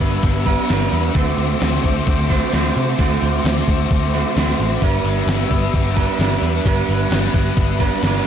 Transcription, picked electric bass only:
0.00 G1
0.23 G1
0.70 G1
0.92 E2
1.15 D2
1.38 D2
1.62 D2
1.84 D2
2.07 D2
2.53 D2
2.76 C3
2.99 D2
3.22 D2
3.44 D2
3.68 D2
3.91 D2
4.37 D2
4.60 A1
4.82 G1
5.04 G1
5.27 G1
5.51 G1
5.74 G1
6.19 G1
6.42 E2
6.65 G1
6.89 G1
7.11 G1
7.34 G1
7.57 G1
8.03 G1

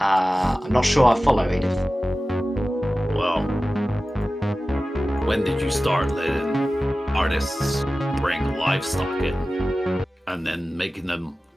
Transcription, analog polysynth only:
0.44 A#3 C#4 F#4
2.56 B3 D#4 G#4
4.68 C#4 E4 G#4
8.93 C#4 F#4 A#4
9.46 C#4 F#4 A#4

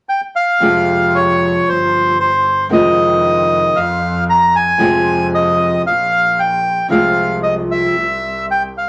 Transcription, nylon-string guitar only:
0.60 C3 F3 G#3 G4
2.69 C3 D#3 G#3 C4 F4
4.78 C3 F3 G#3 C4 F4
6.88 C3 F3 G#3 C4 F4

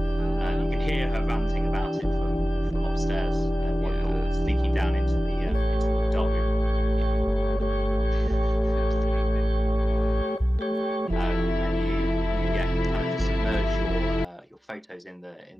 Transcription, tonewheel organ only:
Already playing: E3 D4 G4
2.02 E3 D4 G4
2.71 E3 D4
2.75 G4
4.81 E3 D4 G4
5.49 A3 G4
5.55 C#5
7.60 A3 G4 C#5
8.28 A3 G4
8.33 C#5
10.59 A3 G4 C#5
11.08 F3 E4
11.13 A4
13.18 F3 E4 A4
13.86 F3 E4
13.92 A4

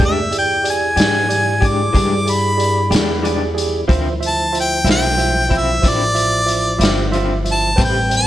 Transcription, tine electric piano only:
Already playing: G4
0.00 G#4 D5
0.31 G4 G#4 D5
0.64 G4 G#4 D5
0.97 G4 G#4 D5
1.29 G4 G#4 D5
1.61 G4 G#4 D5
1.94 G4 G#4 D5
2.25 G4 G#4 D5
2.57 G4 G#4 D5
2.90 G4 G#4 D5
3.23 G4 G#4 D5
3.55 G4 G#4 D5
3.88 F4 C5 E5
4.20 F4 C5 E5
4.53 F4 C5 E5
4.84 F4 C5 E5
5.17 F4 C5 E5
5.49 F4 C5 E5
5.82 F4 C5 E5
6.15 F4 C5 E5
6.46 F4 C5 E5
6.78 F4 C5 E5
7.11 F4 C5 E5
7.44 F4 C5 E5
7.76 B4 C5 G5
8.10 B4 C5 G5

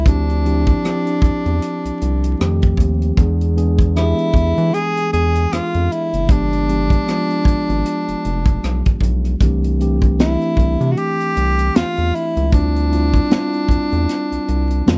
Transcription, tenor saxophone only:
0.08 D4
3.97 E4
4.74 G#4
5.13 G#4
5.54 F4
5.92 E4
6.31 D4
10.21 E4
10.92 F#4
10.98 G4
11.76 F4
12.15 E4
12.54 D4

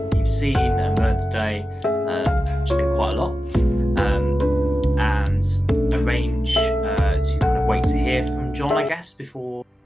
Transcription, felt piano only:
Already playing: A3 C#4 E4 G#4 A4 E5
0.55 A4 F#5
1.84 G#4 E5
2.27 G#4 F5
2.70 F4 C#5
3.54 G#3 B3 F4
3.98 F4 B4
4.40 D4 B4
5.69 A3 C#4 D4 A4
6.56 A4 E5
7.42 A4 F#5
7.84 A3 C#4 D4
8.70 G#4 E5

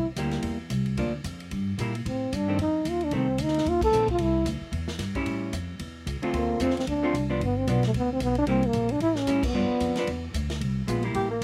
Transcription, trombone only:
2.08 C4
2.35 D4
2.62 D#4
2.90 F4
3.04 D4
3.16 C4
3.43 D#4
3.69 F4
3.84 A4
4.11 F4
4.22 E4
6.36 A#3
6.62 C4
6.77 C4
6.88 D4
7.44 B3
7.59 C4
7.70 B3
7.87 A3
7.97 B3
8.13 C4
8.23 B3
8.38 D4
8.48 C4
8.66 A#3
8.92 D4
9.02 E4
9.18 C#4
9.46 B3

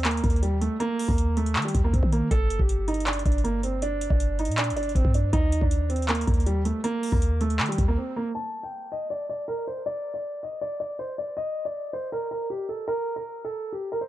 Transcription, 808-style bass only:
Already playing: D#2
0.24 D#2
1.09 D#2
1.56 D#3
1.75 D#2
1.93 D#2
2.03 D#3
2.31 G1
2.60 G1
3.26 G1
4.10 G1
4.48 A#2
4.72 G1
4.95 G1
5.05 G2
5.33 D#2
5.61 D#2
6.27 D#2
7.12 D#2
7.59 D#3
7.78 D#2

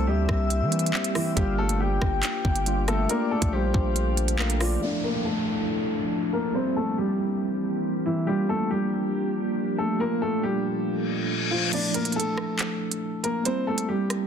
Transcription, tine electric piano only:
Already playing: G3 A#3 C4 E4
0.71 G3 A#3 C4 E4
1.35 G3 A#3 D4 F4
2.66 G3 A#3 D4 F4
3.08 A3 A#3 D4 F4
4.38 A3 A#3 D4 F4
4.80 F3 A3 D4 E4
6.53 G3 A#3 C4 E4
8.26 G3 A#3 D4 F4
9.98 A3 A#3 D4 F4
11.71 F3 A3 D4 E4
13.43 G3 A#3 C4 E4

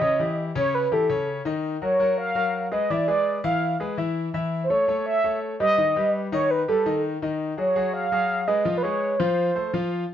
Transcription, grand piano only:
0.01 C#3 C#4 C#5
0.19 E3 E4 G4
0.55 C#3 C#4 C#5
0.92 E3 E4 G4
1.09 C#3 C#4 C#5
1.45 D#3 D#4 D#5
1.82 F#3 F#4 A#4
1.99 F#3 F#4 A#4
2.35 F#3 F#4 A#4
2.71 G#3 G#4 B4
2.90 E3 E4 E5
3.08 G#3 G#4 B4
3.44 E3 E4 F5
3.80 G#3 G#4 B4
3.97 E3 E4 E5
4.34 E3 E4 E5
4.70 A3 A4 C#5
4.88 A3 A4 C#5
5.24 A3 A4 C#5
5.60 G3 G4 B4
5.78 D#3 D#4 D#5
5.96 G3 G4 B4
6.32 D#3 D#4 D#5
6.68 G3 G4 B4
6.86 D#3 D#4 D#5
7.22 D#3 D#4 D#5
7.57 F#3 F#4 G#4
7.76 F#3 F#4 G#4
8.12 F#3 F#4 G#4
8.48 G#3 G#4 B4
8.65 F3 F4 F5
8.84 G#3 G#4 B4
9.20 F3 F4 F5
9.55 A3 A4 C5
9.73 F3 F4 F5

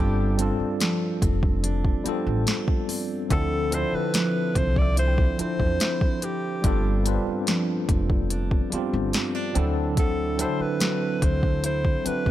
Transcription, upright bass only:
Already playing: G1
0.60 muted upright bass stroke
1.22 F1
2.06 muted upright bass stroke
2.27 A1
3.31 D2
3.93 muted upright bass stroke
4.56 C2
5.39 muted upright bass stroke
5.60 E2
6.64 G1
7.27 muted upright bass stroke
7.89 F1
8.73 muted upright bass stroke
8.93 G1
9.56 D2
10.60 muted upright bass stroke
11.22 D2
12.06 muted upright bass stroke
12.26 C2

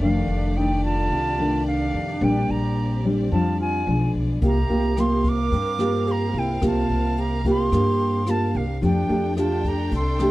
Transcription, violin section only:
Already playing: A3 G4 D5
0.00 D4
2.19 C4
3.85 B3 G#4
4.42 C4 A#4 F5
8.82 D4 A4 G5

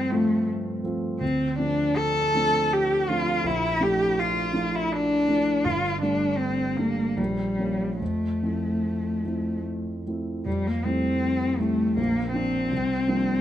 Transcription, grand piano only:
Already playing: G2 F3 A3 C4 F4
0.12 F3 A3 C4 F4
0.83 F3 A3 C4 F4
1.20 D2
1.58 F3 A3 C4 D4
2.34 F3 A3 C4 D4
3.09 F3 A3 C4 D4
3.44 A#1
3.80 F3 A3 D4 E4
4.53 F3 A3 D4 E4
5.28 F3 A3 D4 E4
5.65 G1
6.01 G3 A3 D4
6.78 G3 A3 D4
7.18 A#1
7.59 F3 A#3 C#4
8.01 F2
8.43 F3 A3 C4 E4
9.25 F3 A3 C4 E4
10.07 F3 A3 C4 E4
10.45 F2
10.85 G3 A3 C4 E4
11.60 G3 A3 C4 E4
11.97 A#1
12.34 F3 A#3 C4 D4
12.71 C2
13.07 F3 G3 A#3 D4

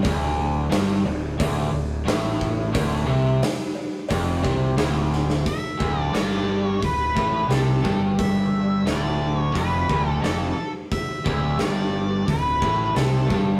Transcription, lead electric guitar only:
5.48 E5
6.00 D5
6.16 D5
6.65 C#5
6.84 B4
7.53 A4
8.19 E5
8.88 D5
9.37 C#5
9.57 B4
10.09 A4
10.23 A4
10.92 E5
11.61 D5
12.30 B4
12.96 A4

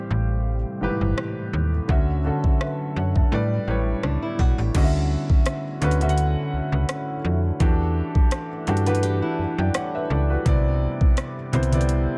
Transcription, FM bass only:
0.11 A1
0.82 G1
1.01 G1
1.53 D#2
1.89 D2
2.44 F#2
2.96 F#2
3.32 A2
3.68 A1
4.03 C#2
4.39 B1
4.58 A1
4.75 D2
5.30 D2
5.82 D2
6.53 C#2
6.72 C#2
7.25 F2
7.60 E2
8.15 G2
8.68 G2
9.39 F#2
9.58 F#2
10.10 C#2
10.46 C2
11.01 C2
11.53 C2

